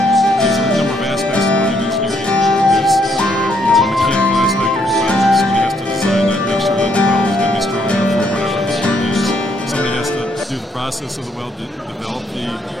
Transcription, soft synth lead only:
0, 0, Header, 1, 2, 480
1, 0, Start_track
1, 0, Tempo, 623701
1, 309, Time_signature, 6, 3, 24, 8
1, 8031, End_track
2, 0, Start_track
2, 0, Title_t, "Soft synth lead"
2, 0, Program_c, 0, 80
2, 0, Note_on_c, 0, 79, 97
2, 294, Note_on_c, 0, 76, 97
2, 306, Note_off_c, 0, 79, 0
2, 540, Note_on_c, 0, 74, 104
2, 551, Note_off_c, 0, 76, 0
2, 1021, Note_on_c, 0, 76, 96
2, 1032, Note_off_c, 0, 74, 0
2, 1563, Note_off_c, 0, 76, 0
2, 1733, Note_on_c, 0, 79, 106
2, 2454, Note_on_c, 0, 84, 102
2, 2466, Note_off_c, 0, 79, 0
2, 2683, Note_off_c, 0, 84, 0
2, 2687, Note_on_c, 0, 82, 100
2, 2931, Note_on_c, 0, 84, 104
2, 2943, Note_off_c, 0, 82, 0
2, 3172, Note_off_c, 0, 84, 0
2, 3177, Note_on_c, 0, 84, 108
2, 3658, Note_on_c, 0, 81, 98
2, 3670, Note_off_c, 0, 84, 0
2, 3900, Note_on_c, 0, 79, 102
2, 3912, Note_off_c, 0, 81, 0
2, 4441, Note_off_c, 0, 79, 0
2, 4622, Note_on_c, 0, 74, 104
2, 5348, Note_on_c, 0, 79, 89
2, 5359, Note_off_c, 0, 74, 0
2, 5587, Note_on_c, 0, 77, 92
2, 5599, Note_off_c, 0, 79, 0
2, 5832, Note_on_c, 0, 76, 89
2, 5844, Note_off_c, 0, 77, 0
2, 6074, Note_on_c, 0, 74, 95
2, 6086, Note_off_c, 0, 76, 0
2, 7030, Note_off_c, 0, 74, 0
2, 7997, Note_on_c, 0, 74, 92
2, 8031, Note_off_c, 0, 74, 0
2, 8031, End_track
0, 0, End_of_file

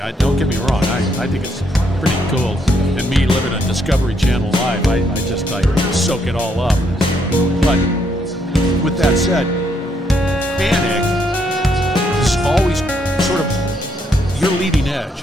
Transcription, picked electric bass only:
0, 0, Header, 1, 3, 480
1, 0, Start_track
1, 0, Key_signature, 6, "major"
1, 0, Tempo, 618557
1, 158, Time_signature, 4, 2, 24, 8
1, 11550, End_track
2, 0, Start_track
2, 0, Title_t, "Picked electric bass"
2, 0, Program_c, 0, 34
2, 158, Note_on_c, 0, 30, 102
2, 437, Note_off_c, 0, 30, 0
2, 531, Note_on_c, 0, 37, 81
2, 612, Note_off_c, 0, 37, 0
2, 769, Note_on_c, 0, 42, 78
2, 850, Note_off_c, 0, 42, 0
2, 1008, Note_on_c, 0, 30, 85
2, 1090, Note_off_c, 0, 30, 0
2, 1248, Note_on_c, 0, 30, 84
2, 1330, Note_off_c, 0, 30, 0
2, 1359, Note_on_c, 0, 42, 96
2, 1538, Note_off_c, 0, 42, 0
2, 1597, Note_on_c, 0, 30, 78
2, 1778, Note_off_c, 0, 30, 0
2, 1838, Note_on_c, 0, 29, 84
2, 2018, Note_off_c, 0, 29, 0
2, 2079, Note_on_c, 0, 30, 100
2, 2258, Note_off_c, 0, 30, 0
2, 2451, Note_on_c, 0, 42, 91
2, 2631, Note_off_c, 0, 42, 0
2, 2797, Note_on_c, 0, 30, 92
2, 2978, Note_off_c, 0, 30, 0
2, 3039, Note_on_c, 0, 32, 87
2, 3219, Note_off_c, 0, 32, 0
2, 3281, Note_on_c, 0, 32, 80
2, 3460, Note_off_c, 0, 32, 0
2, 3760, Note_on_c, 0, 29, 90
2, 4218, Note_off_c, 0, 29, 0
2, 4371, Note_on_c, 0, 29, 83
2, 4452, Note_off_c, 0, 29, 0
2, 4612, Note_on_c, 0, 41, 86
2, 4692, Note_off_c, 0, 41, 0
2, 4850, Note_on_c, 0, 29, 77
2, 4931, Note_off_c, 0, 29, 0
2, 5090, Note_on_c, 0, 29, 92
2, 5171, Note_off_c, 0, 29, 0
2, 5200, Note_on_c, 0, 41, 90
2, 5379, Note_off_c, 0, 41, 0
2, 5441, Note_on_c, 0, 29, 90
2, 5620, Note_off_c, 0, 29, 0
2, 5679, Note_on_c, 0, 28, 86
2, 5859, Note_off_c, 0, 28, 0
2, 5919, Note_on_c, 0, 29, 97
2, 6086, Note_off_c, 0, 29, 0
2, 6639, Note_on_c, 0, 29, 91
2, 6806, Note_off_c, 0, 29, 0
2, 7011, Note_on_c, 0, 29, 98
2, 7170, Note_off_c, 0, 29, 0
2, 7838, Note_on_c, 0, 30, 91
2, 8018, Note_off_c, 0, 30, 0
2, 8209, Note_on_c, 0, 30, 78
2, 8390, Note_off_c, 0, 30, 0
2, 8558, Note_on_c, 0, 32, 69
2, 8837, Note_off_c, 0, 32, 0
2, 9039, Note_on_c, 0, 30, 77
2, 9219, Note_off_c, 0, 30, 0
2, 9409, Note_on_c, 0, 32, 74
2, 9490, Note_off_c, 0, 32, 0
2, 9516, Note_on_c, 0, 28, 75
2, 9616, Note_off_c, 0, 28, 0
2, 9649, Note_on_c, 0, 29, 75
2, 9730, Note_off_c, 0, 29, 0
2, 9757, Note_on_c, 0, 30, 93
2, 9938, Note_off_c, 0, 30, 0
2, 10129, Note_on_c, 0, 30, 82
2, 10309, Note_off_c, 0, 30, 0
2, 10477, Note_on_c, 0, 32, 73
2, 10658, Note_off_c, 0, 32, 0
2, 10959, Note_on_c, 0, 30, 76
2, 11139, Note_off_c, 0, 30, 0
2, 11437, Note_on_c, 0, 29, 82
2, 11550, Note_off_c, 0, 29, 0
2, 11550, End_track
3, 0, Start_track
3, 0, Title_t, "Muted picked electric bass strokes"
3, 638, Note_on_c, 9, 29, 43
3, 715, Note_off_c, 9, 29, 0
3, 4480, Note_on_c, 9, 29, 45
3, 4558, Note_off_c, 9, 29, 0
3, 11550, End_track
0, 0, End_of_file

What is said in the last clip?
I don't get me wrong. I, I think it's pretty cool. And me living a Discovery Channel life, I, I just I soak it all up. But with that said, Fanuc is always sort of you're leading edge.